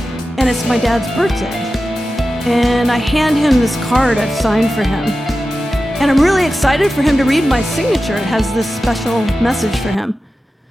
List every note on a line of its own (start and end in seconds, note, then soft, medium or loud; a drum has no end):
0.00 0.33 E2 medium
0.00 0.19 F3 medium
0.00 0.18 B3 medium
0.00 0.19 B3 medium
0.00 0.17 D4 medium
0.00 0.18 D4 medium
0.00 0.18 F4 medium
0.00 0.17 B4 medium
0.19 muted overdriven electric guitar stroke soft
0.19 closed hi-hat medium
0.39 0.78 A1 loud
0.39 0.61 A2 medium
0.39 0.62 E3 medium
0.39 0.63 A3 loud
0.39 0.63 B3 loud
0.39 0.63 E4 loud
0.39 0.64 A4 loud
0.39 3.92 B4 medium
0.39 9.95 A5 medium
0.39 2.16 E6 medium
0.39 kick loud
0.39 crash loud
0.39 shaker medium
0.44 0.66 B4 loud
0.62 0.84 A2 medium
0.62 0.84 E3 loud
0.62 0.85 A3 medium
0.62 0.85 B3 medium
0.62 0.86 E4 loud
0.62 0.86 A4 medium
0.62 open hi-hat medium
0.62 shaker loud
0.67 0.86 D5 medium
0.74 shaker soft
0.84 1.22 A1 medium
0.84 1.06 A2 medium
0.84 1.07 E3 medium
0.84 1.07 A3 medium
0.84 1.08 B3 medium
0.84 1.08 E4 medium
0.84 1.09 A4 medium
0.84 1.07 E5 loud
0.84 kick loud
0.84 snare loud
0.84 shaker medium
1.06 1.28 A2 medium
1.06 1.29 E3 medium
1.06 1.30 A3 medium
1.06 1.29 B3 loud
1.06 1.30 E4 loud
1.06 1.31 A4 loud
1.06 1.30 F5 medium
1.06 open hi-hat medium
1.06 shaker medium
1.19 shaker soft
1.29 1.49 A2 medium
1.29 1.66 A2 medium
1.29 1.51 E3 medium
1.29 1.51 A3 medium
1.29 1.51 B3 medium
1.29 1.52 E4 medium
1.29 1.53 A4 loud
1.29 1.53 G5 loud
1.29 kick loud
1.29 shaker medium
1.51 1.73 A2 medium
1.51 1.74 E3 medium
1.51 1.75 A3 medium
1.51 1.74 B3 loud
1.51 1.75 E4 medium
1.51 1.75 A4 loud
1.51 1.74 F5 loud
1.51 open hi-hat medium
1.51 shaker loud
1.63 snare soft
1.73 2.11 A2 medium
1.73 1.94 A2 medium
1.73 1.95 E3 loud
1.73 1.96 A3 medium
1.73 1.95 B3 loud
1.73 1.96 E4 loud
1.73 1.97 A4 loud
1.73 2.16 E5 loud
1.73 kick loud
1.73 snare loud
1.73 shaker medium
1.95 2.16 A2 medium
1.95 2.17 E3 medium
1.95 2.18 A3 medium
1.95 2.17 B3 medium
1.95 2.18 E4 medium
1.95 2.19 A4 medium
1.95 open hi-hat medium
1.95 shaker medium
2.07 shaker soft
2.17 2.55 E2 loud
2.17 2.39 A2 medium
2.17 2.40 E3 loud
2.17 2.40 A3 medium
2.17 2.40 B3 loud
2.17 2.41 E4 loud
2.17 2.42 A4 loud
2.17 2.39 E5 loud
2.17 3.94 D6 medium
2.17 kick loud
2.17 shaker medium
2.40 2.60 A2 medium
2.40 2.61 E3 medium
2.40 2.62 A3 loud
2.40 2.61 B3 loud
2.40 2.62 E4 loud
2.40 2.63 A4 medium
2.40 3.03 B4 medium
2.40 open hi-hat medium
2.40 shaker medium
2.52 shaker soft
2.61 3.00 B1 medium
2.61 2.82 A2 medium
2.61 2.83 E3 medium
2.61 2.84 A3 medium
2.61 2.84 B3 medium
2.61 2.84 E4 medium
2.61 2.85 A4 medium
2.61 kick loud
2.61 snare loud
2.61 shaker medium
2.84 3.06 A2 medium
2.84 3.07 E3 loud
2.84 3.07 A3 medium
2.84 3.07 B3 medium
2.84 3.08 E4 medium
2.84 3.08 A4 loud
2.84 open hi-hat medium
2.84 shaker medium
2.97 shaker soft
3.07 3.44 A1 loud
3.07 3.27 A2 medium
3.07 3.28 E3 medium
3.07 3.29 A3 medium
3.07 3.28 B3 medium
3.07 3.29 E4 loud
3.07 3.30 A4 medium
3.07 kick loud
3.07 shaker medium
3.28 3.49 A2 medium
3.28 3.50 E3 medium
3.28 3.51 A3 medium
3.28 3.51 B3 medium
3.28 3.51 E4 medium
3.28 3.52 A4 loud
3.28 open hi-hat medium
3.28 shaker medium
3.50 3.88 A1 loud
3.50 3.71 A2 loud
3.50 3.72 E3 loud
3.50 3.73 A3 loud
3.50 3.73 B3 loud
3.50 3.74 E4 loud
3.50 3.74 A4 loud
3.50 kick loud
3.50 snare loud
3.50 shaker medium
3.72 3.94 A2 medium
3.72 3.94 E3 loud
3.72 3.95 A3 loud
3.72 3.95 B3 loud
3.72 3.96 E4 medium
3.72 3.96 A4 medium
3.72 open hi-hat medium
3.72 shaker loud
3.85 shaker soft
3.95 4.32 D2 loud
3.95 4.17 D3 medium
3.95 4.17 A3 medium
3.95 4.18 D4 loud
3.95 4.18 E4 loud
3.95 4.19 A4 loud
3.95 4.16 C5 loud
3.95 7.48 D5 medium
3.95 7.48 E6 medium
3.95 kick loud
3.95 crash medium
3.95 shaker medium
4.16 4.40 D3 medium
4.16 4.40 A3 loud
4.16 4.41 D4 medium
4.16 4.41 E4 loud
4.16 4.41 A4 loud
4.16 4.40 D5 medium
4.16 open hi-hat medium
4.16 shaker medium
4.30 shaker soft
4.37 4.77 D2 medium
4.37 4.62 D3 medium
4.37 4.62 A3 medium
4.37 4.62 A4 loud
4.37 4.60 E5 medium
4.37 kick loud
4.37 snare loud
4.37 shaker medium
4.42 4.63 D4 loud
4.42 4.63 E4 medium
4.60 4.83 D3 loud
4.60 4.84 A3 medium
4.60 4.84 D4 medium
4.60 4.85 E4 loud
4.60 4.85 A4 loud
4.60 4.81 F5 loud
4.60 open hi-hat medium
4.60 shaker medium
4.73 shaker soft
4.81 5.05 D3 medium
4.81 5.21 D3 medium
4.81 5.07 A3 medium
4.81 5.06 D4 medium
4.81 5.03 G5 loud
4.81 kick loud
4.81 shaker medium
4.85 5.07 E4 medium
4.85 5.07 A4 medium
5.03 5.28 D3 medium
5.03 5.30 A3 medium
5.03 5.26 F5 medium
5.03 open hi-hat medium
5.07 5.29 D4 medium
5.07 5.31 E4 loud
5.07 5.29 A4 medium
5.07 shaker loud
5.26 5.66 D3 medium
5.26 5.51 D3 loud
5.26 5.51 A4 loud
5.26 5.37 F5 loud
5.26 kick loud
5.26 snare loud
5.26 shaker medium
5.30 5.53 A3 loud
5.30 5.52 D4 loud
5.30 5.53 E4 loud
5.37 5.70 E5 loud
5.51 5.72 D3 medium
5.51 5.74 A3 medium
5.51 5.74 D4 medium
5.51 5.75 E4 medium
5.51 5.74 A4 medium
5.51 open hi-hat medium
5.51 shaker loud
5.63 shaker soft
5.71 6.10 A1 loud
5.71 5.94 D3 medium
5.71 5.96 A3 medium
5.71 5.96 D4 loud
5.71 5.97 E4 loud
5.71 5.95 A4 loud
5.71 5.95 E5 loud
5.71 kick loud
5.71 shaker medium
5.94 6.17 D3 medium
5.94 6.18 A3 medium
5.94 6.18 D4 loud
5.94 6.19 E4 medium
5.94 6.18 A4 medium
5.94 6.58 D5 medium
5.94 open hi-hat medium
5.94 shaker loud
6.07 shaker soft
6.17 6.54 E2 medium
6.17 6.39 D3 medium
6.17 6.40 A3 medium
6.17 6.40 D4 medium
6.17 6.41 E4 medium
6.17 6.40 A4 medium
6.17 kick loud
6.17 snare loud
6.17 shaker medium
6.39 6.61 D3 medium
6.39 6.62 A3 medium
6.39 6.62 D4 medium
6.39 6.63 E4 loud
6.39 6.62 A4 loud
6.39 open hi-hat medium
6.39 shaker loud
6.50 shaker soft
6.60 6.99 D2 loud
6.60 6.83 D3 medium
6.60 6.84 A3 medium
6.60 6.84 D4 medium
6.60 6.86 E4 medium
6.60 6.85 A4 medium
6.60 kick loud
6.60 shaker medium
6.83 7.05 D3 medium
6.83 7.06 A3 medium
6.83 7.06 D4 medium
6.83 7.07 E4 medium
6.83 7.06 A4 loud
6.83 open hi-hat medium
6.83 shaker medium
7.05 7.43 D2 medium
7.05 7.28 D3 medium
7.05 7.29 A3 loud
7.05 7.29 D4 loud
7.05 7.31 E4 loud
7.05 7.29 A4 loud
7.05 kick loud
7.05 snare loud
7.05 shaker medium
7.18 snare soft
7.28 7.50 D3 medium
7.28 7.52 A3 medium
7.28 7.51 D4 medium
7.28 7.52 E4 medium
7.28 7.51 A4 medium
7.28 open hi-hat medium
7.28 shaker loud
7.39 shaker soft
7.45 7.51 A4 medium
7.50 7.87 A1 medium
7.50 7.73 A2 medium
7.50 7.74 E3 medium
7.50 7.74 A3 loud
7.50 7.75 B3 loud
7.50 7.75 E4 loud
7.50 7.74 A4 loud
7.50 7.71 B4 medium
7.50 9.95 B4 medium
7.50 9.95 E6 medium
7.50 kick loud
7.50 crash medium
7.50 shaker medium
7.72 7.95 A2 medium
7.72 7.96 E3 medium
7.72 7.96 A3 loud
7.72 7.96 B3 medium
7.72 7.97 E4 medium
7.72 7.96 A4 medium
7.72 7.95 D5 medium
7.72 open hi-hat medium
7.72 shaker loud
7.84 shaker soft
7.94 8.32 A1 medium
7.94 8.17 A2 medium
7.94 8.18 E3 loud
7.94 8.18 A3 medium
7.94 8.18 B3 medium
7.94 8.19 E4 medium
7.94 8.18 A4 medium
7.94 8.16 E5 medium
7.94 kick loud
7.94 snare loud
7.94 shaker medium
8.16 8.39 A2 medium
8.16 8.40 E3 medium
8.16 8.40 A3 loud
8.16 8.40 B3 loud
8.16 8.42 E4 loud
8.16 8.40 A4 medium
8.16 8.37 G5 medium
8.16 open hi-hat medium
8.16 shaker loud
8.29 shaker soft
8.38 8.76 A2 loud
8.38 8.60 A2 medium
8.38 8.62 E3 medium
8.38 8.62 A3 medium
8.38 8.62 B3 medium
8.38 8.63 E4 medium
8.38 8.62 A4 loud
8.38 8.60 A5 medium
8.38 kick loud
8.38 shaker medium
8.61 8.82 A2 medium
8.61 8.84 E3 medium
8.61 8.84 A3 medium
8.61 8.83 B3 medium
8.61 8.85 E4 medium
8.61 8.84 A4 loud
8.61 open hi-hat medium
8.61 shaker loud
8.83 9.20 A2 loud
8.83 9.05 A2 loud
8.83 9.07 E3 loud
8.83 9.07 A3 loud
8.83 9.07 B3 loud
8.83 9.08 E4 loud
8.83 9.07 A4 loud
8.83 kick loud
8.83 snare loud
8.83 shaker medium
9.06 9.27 A2 medium
9.06 9.29 E3 medium
9.06 9.29 A3 medium
9.06 9.29 B3 medium
9.06 9.30 E4 medium
9.06 9.29 A4 medium
9.06 open hi-hat medium
9.06 shaker loud
9.18 shaker soft
9.27 9.65 E2 loud
9.27 9.50 A2 loud
9.27 9.51 E3 medium
9.27 9.52 A3 loud
9.27 9.51 B3 loud
9.27 9.53 E4 loud
9.27 9.51 A4 loud
9.27 9.49 E5 medium
9.27 kick loud
9.27 shaker medium
9.49 9.72 A2 medium
9.49 9.74 E3 medium
9.49 9.74 A3 loud
9.49 9.74 B3 loud
9.49 9.75 A4 medium
9.49 9.73 F5 medium
9.49 open hi-hat medium
9.49 shaker loud
9.53 9.75 E4 loud
9.63 shaker soft
9.73 9.95 B1 medium
9.73 9.95 A2 medium
9.73 9.95 E3 medium
9.73 9.95 A3 medium
9.73 9.95 B3 loud
9.73 9.95 E4 loud
9.73 9.95 A4 medium
9.73 9.95 G5 loud
9.73 kick loud
9.73 snare loud
9.73 shaker medium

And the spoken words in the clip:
and it's my dad's birthday. And I hand him this card I've signed for him. And I'm really excited for him to read my signature. It has this special message for him.